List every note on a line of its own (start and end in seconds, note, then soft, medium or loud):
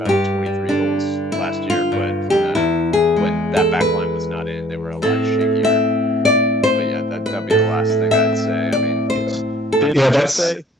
0.05 1.91 G2 medium
0.05 1.31 G4 medium
0.46 2.55 G3 soft
0.69 2.55 D3 medium
0.69 1.92 D4 medium
1.32 1.69 E4 medium
1.70 2.30 F4 medium
1.92 2.30 G2 medium
2.30 2.55 F2 medium
2.30 2.54 G4 medium
2.55 5.03 E2 medium
2.55 2.93 E4 medium
2.93 3.55 G#4 medium
3.16 5.00 G#3 medium
3.57 3.79 A4 loud
3.81 5.03 B4 medium
5.02 7.49 A2 medium
5.02 5.63 C4 medium
5.02 5.40 E4 medium
5.02 6.26 A4 medium
5.41 7.48 E4 soft
5.63 8.12 C4 medium
5.63 6.25 E5 loud
6.25 6.63 D5 loud
6.63 7.88 C5 loud
7.26 7.50 B4 medium
7.50 9.92 A2 medium
7.50 8.74 A4 medium
7.90 9.92 E4 soft
8.11 9.92 C4 medium
8.11 8.72 E5 loud
8.72 9.09 D5 loud
9.10 9.92 C5 loud
9.72 9.92 A4 medium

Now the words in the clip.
up 23 goals last year, but um, when that back line was not in, they were a lot shakier. But yeah, that that'd be the last thing I'd say. I mean, yeah, Ben, Yeah, that's- say